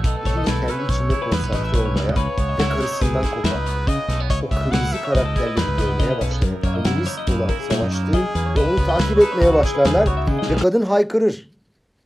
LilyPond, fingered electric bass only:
\new Staff \with { instrumentName = "Fingered electric bass" } { \clef bass \time 5/4 \key cis \minor \tempo 4 = 141 b,,16 r16 b,,8 b,,8 r8 b,,8 r8 e,16 b,,16 a,,8 b,,8 cis,8 | cis,16 r16 cis,8 cis,8 r8 cis,8 r8 e,16 cis,8. cis16 r16 b,,8 | cis,16 r16 cis,8 cis,8 r8 cis,8 r8 e,16 cis,8. cis16 r16 b,,8 | fis,16 r16 fis,8 fis,8 r8 fis,8 r8 ais,16 fis,8. fis16 r16 e,8 |
cis,16 r16 cis,8 cis,8 r8 cis,8 r8 e,16 cis,8. cis16 r16 b,,8 | }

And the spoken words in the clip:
Ve yine kendi içinde konsantre olmaya ve karısından kopar. O kırmızı karakterleri görmeye başlar. O komünist olan savaştığı ve onu takip etmeye başlarlar ve kadın haykırır.